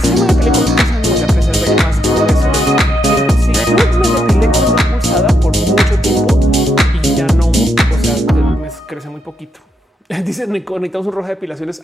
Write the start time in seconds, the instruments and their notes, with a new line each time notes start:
0.03 fingered electric bass A#2, analog polysynth F3 G#3 A#3 C#4, open hi-hat, cabasa
0.16 fingered electric bass A#2, closed hi-hat, tambourine, cabasa
0.28 fingered electric bass D#2, analog polysynth A#3 C#4 D#4 F#4, string machine D#5, kick, closed hi-hat, tambourine, cabasa
0.42 closed hi-hat, tambourine, cabasa
0.54 fingered electric bass A#1, open hi-hat, cabasa
0.66 fingered electric bass A#1, analog polysynth A#3 C#4 D#4 F#4, closed hi-hat, tambourine, cabasa
0.79 fingered electric bass D#2, kick, clap, closed hi-hat, tambourine, cabasa
0.92 tambourine
1.03 fingered electric bass A#1, analog polysynth A#3 C#4 D#4 F4, open hi-hat, cabasa
1.16 fingered electric bass A#1, closed hi-hat, tambourine, cabasa
1.28 fingered electric bass G#1, analog polysynth G#3 B3 D#4 F4, kick, closed hi-hat, tambourine, cabasa
1.42 closed hi-hat, tambourine, cabasa
1.54 fingered electric bass G#2, open hi-hat, cabasa
1.66 fingered electric bass G#2, analog polysynth G#3 B3 D#4 F#4, closed hi-hat, tambourine, cabasa
1.79 fingered electric bass G#1, kick, clap, closed hi-hat, tambourine, cabasa
1.92 tambourine, cabasa
2.03 fingered electric bass G#2, analog polysynth G#3 B3 D#4 F#4, open hi-hat, cabasa
2.16 fingered electric bass G#2, closed hi-hat, tambourine, cabasa
2.28 fingered electric bass C#2, analog polysynth G#3 B3 C#4 F#4, kick, closed hi-hat, tambourine, cabasa
2.42 closed hi-hat, tambourine, cabasa
2.54 fingered electric bass C#3, open hi-hat, cabasa
2.66 fingered electric bass C#3, analog polysynth G#3 B3 C#4 F#4, closed hi-hat, tambourine, cabasa
2.79 fingered electric bass C#2, kick, clap, closed hi-hat, cabasa
2.92 tambourine
3.03 fingered electric bass C#3, analog polysynth G#3 B3 C#4 F4, open hi-hat, cabasa
3.16 fingered electric bass C#3, closed hi-hat, tambourine, cabasa
3.28 fingered electric bass A#1, analog polysynth G#3 A#3 C#4 D#4, kick, closed hi-hat, tambourine, cabasa
3.42 closed hi-hat, tambourine, cabasa
3.54 fingered electric bass A#2, open hi-hat, cabasa
3.66 fingered electric bass A#2, analog polysynth G#3 A#3 C#4 F4, closed hi-hat, tambourine, cabasa
3.79 fingered electric bass A#1, kick, clap, closed hi-hat, cabasa
3.92 cabasa
4.04 fingered electric bass A#2, analog polysynth G#3 A#3 C#4 F4, open hi-hat, cabasa
4.17 fingered electric bass A#2, closed hi-hat, tambourine, cabasa
4.29 fingered electric bass D#2, analog polysynth A#3 C#4 D#4 F#4, kick, closed hi-hat, cabasa
4.42 closed hi-hat, tambourine, cabasa
4.54 fingered electric bass A#1, open hi-hat, cabasa
4.67 fingered electric bass A#1, analog polysynth A#3 C#4 D#4 F#4, closed hi-hat, tambourine, cabasa
4.79 kick, clap, closed hi-hat, cabasa
5.04 fingered electric bass A#1, analog polysynth A#3 C#4 D#4 F4, open hi-hat, cabasa
5.16 fingered electric bass A#1, closed hi-hat, tambourine, cabasa
5.29 fingered electric bass G#1, analog polysynth G#3 B3 D#4 F4, kick, closed hi-hat, cabasa
5.42 closed hi-hat, cabasa
5.54 fingered electric bass G#2, open hi-hat, cabasa
5.66 fingered electric bass G#2, analog polysynth G#3 B3 D#4 F#4, closed hi-hat, cabasa
5.79 fingered electric bass G#1, kick, clap, closed hi-hat, cabasa
5.92 cabasa
6.03 fingered electric bass G#2, analog polysynth G#3 B3 D#4 F#4, open hi-hat, cabasa
6.17 fingered electric bass G#2, closed hi-hat, cabasa
6.28 fingered electric bass C#2, analog polysynth G#3 B3 C#4 F#4, kick, closed hi-hat, cabasa
6.42 closed hi-hat, cabasa
6.54 fingered electric bass C#3, open hi-hat, cabasa
6.66 fingered electric bass C#3, analog polysynth G#3 B3 C#4 F#4, closed hi-hat, cabasa
6.79 fingered electric bass C#2, kick, clap, closed hi-hat, cabasa
7.04 fingered electric bass C#3, analog polysynth G#3 B3 C#4 F4, open hi-hat, cabasa
7.17 fingered electric bass C#3, closed hi-hat, cabasa
7.29 fingered electric bass A#1, analog polysynth G#3 A#3 C#4 D#4, kick, closed hi-hat, cabasa
7.42 closed hi-hat, cabasa
7.54 fingered electric bass A#2, analog polysynth G#3 A#3 C#4 D#4, open hi-hat, cabasa
7.67 fingered electric bass A#2, closed hi-hat, cabasa
7.79 fingered electric bass A#1, kick, clap, closed hi-hat, cabasa
7.92 analog polysynth G#3 A#3 C#4 G#4, cabasa
8.04 fingered electric bass A#2, open hi-hat, cabasa
8.16 fingered electric bass A#2, closed hi-hat, cabasa
8.28 fingered electric bass D#2, analog polysynth A#3 C#4 D#4 F#4, kick